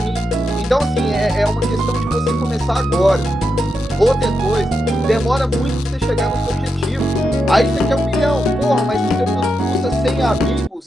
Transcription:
0.00 fingered electric bass A#1, grand piano F#5, maracas
0.15 grand piano F5, cowbell, short guiro, maracas
0.31 grand piano G#3 C#4 E4 E5, cowbell, long guiro, maracas
0.48 grand piano G#4, cowbell, maracas
0.64 cowbell, short guiro, maracas
0.80 fingered electric bass D#2, grand piano F#5, cowbell, short guiro, maracas
0.97 grand piano G3 B3 C#4 G5, cowbell, long guiro, maracas
1.13 fingered electric bass A1, grand piano F#5, maracas
1.29 fingered electric bass G#1, grand piano A5, cowbell, short guiro, maracas
1.46 grand piano A#5, cowbell, short guiro, maracas
1.62 grand piano F#3 A#3 B3 B5, cowbell, long guiro, maracas
1.79 grand piano C6, maracas
1.94 grand piano C#6, cowbell, short guiro, maracas
2.07 fingered electric bass D#2, grand piano D6, short guiro
2.12 grand piano D#6, maracas
2.27 grand piano F#3 A#3 B3 C#6, cowbell, long guiro, maracas
2.44 grand piano F#5, maracas
2.59 fingered electric bass C#2, grand piano A#5, cowbell, short guiro, maracas
2.75 grand piano D#6, cowbell, short guiro, maracas
2.92 grand piano D#3 F3 B3 C#6, cowbell, long guiro, maracas
3.09 grand piano F5, cowbell, maracas
3.25 grand piano G#5, cowbell, short guiro, maracas
3.41 fingered electric bass G#1, grand piano B5, cowbell, short guiro, maracas
3.58 grand piano A#5, cowbell, long guiro, maracas
3.74 fingered electric bass G#1, grand piano C#5, maracas
3.90 fingered electric bass F#1, grand piano F5, cowbell, short guiro, maracas
4.06 grand piano G#5, cowbell, short guiro, maracas
4.22 grand piano E3 G#3 A#3 A#5, cowbell, long guiro, maracas
4.39 grand piano G#5, maracas
4.55 grand piano F#5, cowbell, short guiro, maracas
4.71 fingered electric bass D#2, grand piano F5, short guiro, maracas
4.87 grand piano C#3 G3 B3 G5, cowbell, long guiro, maracas
5.04 grand piano C#5, maracas
5.20 fingered electric bass C#2, cowbell, short guiro, maracas
5.37 cowbell, short guiro, maracas
5.52 grand piano D#3 F3 B3, cowbell, long guiro, maracas
5.69 cowbell, maracas
5.85 cowbell, short guiro, maracas
6.01 fingered electric bass G#1, grand piano A#4 A#5, cowbell, short guiro, maracas
6.18 grand piano G#4 D#5 F5 G#5, cowbell, long guiro, maracas
6.34 fingered electric bass G#1, maracas
6.50 fingered electric bass F#1, cowbell, short guiro, maracas
6.66 cowbell, short guiro, maracas
6.83 high bongo, long guiro, maracas
6.99 grand piano A#3 C#4 E4 G#4, high bongo, maracas
7.15 tenor saxophone D#4, vibraphone D#5, high bongo, short guiro, maracas
7.23 grand piano A#3 C#4 E4 G#4
7.31 fingered electric bass C#2, tenor saxophone C#4, vibraphone C#5, short guiro, maracas
7.48 tenor saxophone E4, vibraphone E5, high bongo, long guiro, maracas
7.56 grand piano A#3 C#4 E4 F#4
7.64 high bongo, maracas
7.80 fingered electric bass B1, grand piano A#3 C#4 E4 G#4, high bongo, low bongo, short guiro, maracas
7.97 tenor saxophone E4, vibraphone E5, high bongo, short guiro, maracas
8.13 grand piano A3 C#4 D#4 F#4, tenor saxophone D#4, vibraphone D#5, high bongo, long guiro, maracas
8.29 high bongo, maracas
8.44 grand piano A3 C#4 D#4 F#4, tenor saxophone F#4, vibraphone F#5, high bongo, short guiro, maracas
8.61 fingered electric bass B2, tenor saxophone G#4, vibraphone G#5, short guiro, maracas
8.69 grand piano A3 C#4 D#4 F#4
8.78 high bongo, long guiro, maracas
8.94 fingered electric bass G#2, tenor saxophone F#4, vibraphone F#5, high bongo, maracas
9.02 grand piano A3 C#4 D#4 F#4
9.10 fingered electric bass F#2, high bongo, low bongo, short guiro, maracas
9.26 grand piano A3 C#4 D#4 F#4, tenor saxophone G#4, vibraphone G#5, high bongo, short guiro, maracas
9.43 tenor saxophone A#4, vibraphone A#5, high bongo, long guiro, maracas
9.59 grand piano A#3 C#4 E4 G#4, tenor saxophone F#4, vibraphone F#5, high bongo, maracas
9.75 high bongo, short guiro, maracas
9.83 grand piano A#3 C#4 E4 G#4
9.92 fingered electric bass C#2, tenor saxophone E4, vibraphone E5, short guiro, maracas
10.08 high bongo, long guiro, maracas
10.15 grand piano A#3 C#4 E4 G#4
10.24 high bongo, maracas
10.40 fingered electric bass C#2, grand piano A#3 C#4 E4 F#4, high bongo, low bongo, short guiro, maracas
10.57 high bongo, short guiro, maracas

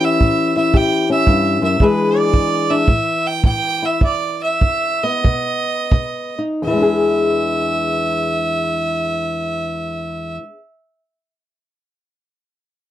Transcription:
Already playing: steel-string acoustic guitar A2 E3 C#4 E4 G4
0.05 fiddle E5
0.21 steel-string acoustic guitar A2, kick
0.57 steel-string acoustic guitar E4, fiddle E5
0.74 steel-string acoustic guitar A2 G4, fiddle G5, kick
1.10 steel-string acoustic guitar C#4, fiddle E5
1.27 steel-string acoustic guitar G2, kick
1.62 steel-string acoustic guitar F#2, fiddle E5
1.80 steel-string acoustic guitar E2 E3 G#3 D4 G#4, fiddle B4, kick
2.18 fiddle D5
2.34 steel-string acoustic guitar E2, kick
2.70 steel-string acoustic guitar D4, fiddle E5
2.88 steel-string acoustic guitar A2, kick
3.27 fiddle G5
3.44 steel-string acoustic guitar A2, fiddle G5, kick
3.82 steel-string acoustic guitar E4, fiddle E5
4.01 steel-string acoustic guitar E2, fiddle D5, kick
4.43 fiddle E5
4.61 steel-string acoustic guitar E2, kick
5.03 steel-string acoustic guitar B3, fiddle D#5
5.24 steel-string acoustic guitar B2, kick
5.92 steel-string acoustic guitar B2, kick
6.39 steel-string acoustic guitar D#4
6.62 steel-string acoustic guitar E2, fiddle E5
6.67 steel-string acoustic guitar E3
6.72 steel-string acoustic guitar G#3
6.77 steel-string acoustic guitar D4
6.82 steel-string acoustic guitar G#4

